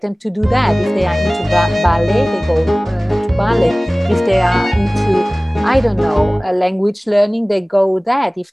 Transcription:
0.43 0.78 G#1 medium
0.43 0.64 C5 medium
0.43 kick medium
0.65 0.79 G#3 medium
0.65 0.80 C4 soft
0.65 0.80 D#4 soft
0.65 0.80 G#4 medium
0.65 0.87 D#5 medium
0.65 snare soft
0.82 0.97 G#3 medium
0.82 0.97 C4 medium
0.82 0.98 D#4 medium
0.82 1.02 C#5 medium
0.82 snare soft
0.86 0.99 G#4 medium
0.99 1.26 D#2 loud
0.99 snare soft
1.05 1.31 D#5 medium
1.11 snare soft
1.24 1.39 G#3 medium
1.24 1.40 C4 medium
1.24 1.40 D#4 medium
1.24 1.40 G#4 medium
1.24 snare soft
1.29 1.46 F5 medium
1.43 1.69 G#1 medium
1.43 snare soft
1.49 1.69 D#5 loud
1.55 snare soft
1.68 1.82 G#3 soft
1.68 1.82 C4 medium
1.68 1.82 D#4 medium
1.68 1.83 G#4 medium
1.68 snare soft
1.72 1.88 D#5 medium
1.86 2.21 G#1 medium
1.86 kick medium
1.91 2.67 D#5 medium
2.08 2.22 G#3 medium
2.08 2.22 C4 medium
2.08 2.23 D#4 medium
2.08 2.23 G#4 medium
2.08 snare soft
2.24 2.39 G#3 medium
2.24 2.40 C4 medium
2.24 2.40 D#4 medium
2.24 2.40 G#4 medium
2.24 snare soft
2.41 2.68 D#2 medium
2.41 snare soft
2.54 snare soft
2.66 2.82 G#3 medium
2.66 2.82 C4 medium
2.66 2.82 D#4 medium
2.66 2.83 G#4 medium
2.66 snare soft
2.84 3.12 G#1 medium
2.84 snare soft
2.98 snare soft
3.09 3.25 G#3 medium
3.09 3.25 C4 medium
3.09 3.25 D#4 medium
3.09 3.25 G#4 medium
3.09 snare soft
3.29 3.64 A#1 medium
3.29 3.49 C#5 medium
3.29 kick medium
3.48 3.64 A#3 medium
3.48 3.64 C#4 medium
3.48 3.65 F4 medium
3.48 3.65 A#4 medium
3.48 3.72 F5 medium
3.48 snare soft
3.67 3.82 A#3 medium
3.67 3.83 C#4 medium
3.67 3.83 F4 medium
3.67 3.83 A#4 medium
3.67 3.90 D#5 medium
3.67 snare soft
3.88 4.13 F2 loud
3.88 4.06 C#5 medium
3.88 snare soft
3.99 snare soft
4.05 4.13 F5 soft
4.10 4.25 A#3 medium
4.10 4.26 C#4 medium
4.10 4.26 F4 soft
4.10 4.26 A#4 medium
4.10 4.29 D#5 medium
4.10 snare soft
4.30 4.57 A#1 medium
4.30 4.50 F5 medium
4.30 snare soft
4.44 snare soft
4.49 4.65 F#5 medium
4.49 4.53 G#5 medium
4.54 4.69 A#3 medium
4.54 4.69 C#4 medium
4.54 4.69 F4 soft
4.54 4.69 A#4 medium
4.66 4.73 A#5 medium
4.72 5.08 G#1 medium
4.72 5.73 G#5 medium
4.72 kick medium
4.85 snare soft
4.94 5.08 G#3 medium
4.94 5.09 C4 medium
4.94 5.09 D#4 soft
4.94 5.09 G#4 medium
4.94 snare soft
5.12 5.26 G#3 medium
5.12 5.27 C4 medium
5.12 5.27 D#4 medium
5.12 5.27 G#4 medium
5.12 snare soft
5.24 snare soft
5.31 5.57 D#2 loud
5.31 snare soft
5.55 5.69 G#3 medium
5.55 5.70 C4 medium
5.55 5.70 D#4 medium
5.55 5.70 G#4 medium
5.55 snare soft
5.65 snare soft
5.74 6.00 G#1 medium
5.74 kick medium
5.74 snare soft
5.98 6.12 G#3 medium
5.98 6.12 C4 medium
5.98 6.12 D#4 soft
5.98 6.13 G#4 medium
5.98 snare soft
6.09 snare soft
6.16 6.36 G#1 medium
6.16 6.36 G#3 medium
6.16 6.36 C4 medium
6.16 6.36 D#4 medium
6.16 6.36 G#4 medium
6.16 kick medium

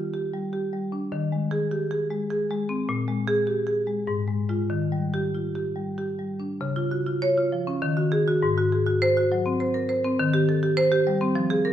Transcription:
0.00 1.09 D#3 medium
0.00 0.14 F4 soft
0.14 0.45 G4 soft
0.34 0.65 G3 soft
0.53 0.85 G4 medium
0.73 1.05 G3 soft
0.92 1.12 D4 soft
1.12 2.84 D#3 medium
1.32 1.64 G#3 medium
1.51 1.83 G#4 medium
1.71 1.91 G4 medium
1.91 2.22 G#4 medium
2.10 2.42 G#3 medium
2.31 2.61 G#4 medium
2.50 2.81 G#3 medium
2.69 2.88 C4 medium
2.89 4.03 A#2 medium
3.08 3.39 G#3 medium
3.28 3.59 G#4 medium
3.47 3.66 G4 medium
3.67 3.99 G#4 medium
3.87 4.07 G#3 medium
4.07 4.68 G#2 medium
4.28 4.48 G#3 medium
4.49 4.68 G#3 soft
4.49 4.68 F4 medium
4.70 6.56 D#3 medium
4.92 5.26 G3 medium
5.14 5.47 G4 medium
5.34 5.55 F4 soft
5.55 5.89 G4 soft
5.76 6.10 G3 soft
5.98 6.31 G4 soft
6.19 6.52 G3 soft
6.40 6.60 D4 soft
6.61 7.78 C#3 medium
6.76 7.00 F4 medium
6.91 7.06 F#4 medium
7.06 7.31 F4 medium
7.22 7.46 C#5 medium
7.38 7.61 F4 medium
7.52 7.76 F3 medium
7.67 7.82 C#4 medium
7.82 8.40 D#3 medium
7.97 8.21 F#4 medium
8.12 8.27 G#4 medium
8.28 8.42 F#4 medium
8.43 10.15 G#2 medium
8.58 8.81 F#4 medium
8.72 8.87 G#4 medium
8.86 9.11 F#4 medium
9.02 9.26 C5 medium
9.17 9.40 F#4 medium
9.32 9.55 F#3 medium
9.46 9.69 C4 medium
9.60 9.84 C5 medium
9.74 9.89 A#4 medium
9.89 10.13 C5 medium
10.04 10.19 C4 medium
10.19 11.32 D#3 medium
10.34 10.57 G4 medium
10.49 10.63 A4 medium
10.63 10.86 G4 medium
10.77 11.00 C5 loud
10.92 11.15 G4 medium
11.07 11.30 G3 medium
11.21 11.35 C4 medium
11.35 11.72 F3 medium
11.50 11.72 G#4 medium
11.65 11.72 A#4 medium

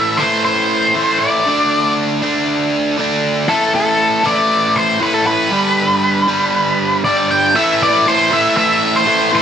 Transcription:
0.00 0.18 A2 medium
0.00 0.18 E3 medium
0.00 0.19 A3 loud
0.00 0.23 E5 medium
0.17 0.95 E3 medium
0.17 0.98 A3 medium
0.17 0.44 C5 medium
0.22 0.94 A2 medium
0.45 1.23 C5 medium
0.95 1.45 A2 medium
0.95 1.45 E3 medium
0.95 1.48 A3 medium
1.19 1.92 D5 medium
1.47 2.21 D3 medium
1.47 2.23 A3 medium
1.47 2.21 D4 loud
2.22 2.97 D3 medium
2.22 2.97 A3 medium
2.22 2.97 D4 medium
2.98 3.47 D3 medium
2.98 3.48 A3 medium
2.98 3.49 D4 medium
3.48 4.23 A2 medium
3.48 4.23 E3 medium
3.48 4.23 A3 medium
3.48 3.72 A4 medium
3.75 4.27 A4 medium
4.24 4.99 A2 medium
4.24 5.00 E3 medium
4.24 4.99 A3 medium
4.24 4.77 D5 medium
4.76 4.99 C5 medium
5.00 5.50 A2 medium
5.00 5.50 E3 medium
5.00 5.51 A3 medium
5.00 5.14 B4 medium
5.14 5.26 A4 medium
5.27 7.00 B4 medium
5.50 6.25 G2 medium
5.50 6.26 D3 medium
5.50 6.26 G3 medium
6.28 7.03 G2 medium
6.28 7.02 D3 medium
6.28 7.02 G3 medium
7.04 7.53 G2 medium
7.04 7.54 D3 medium
7.04 7.55 G3 medium
7.04 7.27 D5 medium
7.31 7.56 G5 medium
7.55 8.05 A2 medium
7.55 8.06 E3 loud
7.55 8.07 A3 loud
7.55 7.81 E5 medium
7.83 8.07 D5 medium
8.06 8.30 A2 medium
8.06 8.30 E3 medium
8.06 8.31 A3 medium
8.06 8.32 C5 medium
8.31 8.55 A2 medium
8.31 8.56 E3 loud
8.31 8.57 A3 medium
8.31 8.55 E5 loud
8.57 9.05 A2 loud
8.57 9.06 E3 loud
8.57 9.07 A3 loud
8.57 8.95 E5 medium
8.96 9.30 C5 medium
9.06 9.31 A2 medium
9.06 9.31 E3 medium
9.06 9.33 A3 medium
9.32 9.41 A2 medium
9.32 9.41 E3 medium
9.32 9.41 A3 loud
9.32 9.41 C5 medium

